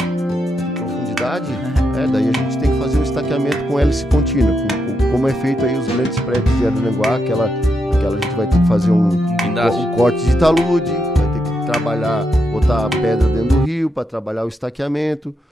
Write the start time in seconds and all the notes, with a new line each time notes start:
Already playing: F3 D4 A4
0.00 C4, shaker
0.18 shaker
0.29 A4
0.47 shaker
0.58 C4, shaker
0.76 finger snap, shaker
0.88 D4
1.05 shaker
1.17 C4, finger snap, shaker
1.35 shaker
1.46 D4, shaker
1.64 shaker
1.76 C3, kick, shaker
1.94 shaker
2.06 E4
2.22 shaker
2.34 A#3, finger snap, shaker
2.53 shaker
2.64 G4, kick, shaker
2.81 shaker
2.93 A#3, kick, shaker
3.11 shaker
3.23 E4
3.40 shaker
3.52 A#3, finger snap, shaker
3.70 shaker
3.82 E4, kick
4.00 shaker
4.11 C3, kick, shaker
4.29 shaker
4.40 E4, kick, shaker
4.57 shaker
4.70 A#3, finger snap, shaker
4.88 shaker
4.99 G4, kick, shaker
5.17 shaker
5.28 A#3, shaker
5.47 shaker
5.58 E4
5.75 shaker
5.87 A#3, snare
6.05 high tom
6.17 E4, mid tom
6.34 floor tom
6.46 C3, kick, crash
6.75 D4, shaker
6.92 shaker
7.04 G4, finger snap, shaker
7.34 D4, shaker
7.63 G4, kick, shaker
7.92 C4, kick, shaker
8.10 shaker
8.22 D4, finger snap, shaker
8.51 F3, kick, shaker
8.81 F3, shaker
9.11 F4, shaker
9.27 shaker
9.39 G4, finger snap, shaker
9.69 F4, shaker
9.98 G4, shaker
10.27 C4, kick, shaker
10.44 shaker
10.57 F4, finger snap, shaker
10.86 G4, shaker
11.04 shaker
11.15 D3, kick, shaker
11.45 F#4, shaker
11.62 shaker
11.74 A4, finger snap, shaker
12.04 F#4, shaker
12.21 shaker
12.32 A4, kick, shaker
12.62 C4, kick, shaker
12.79 shaker
12.92 F#4, finger snap, shaker
13.20 A4, kick, shaker
13.50 C3, kick, shaker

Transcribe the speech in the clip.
De profundidade? é, daí a gente tem que fazer o estaqueamento com hélice contínua, com, com, como é feito aí os grandes prédios de Araranguá, aquela Aquela a gente vai ter que fazer um, um, um, um corte de talude, vai ter que trabalhar, botar a pedra dentro do rio para trabalhar o estaqueamento.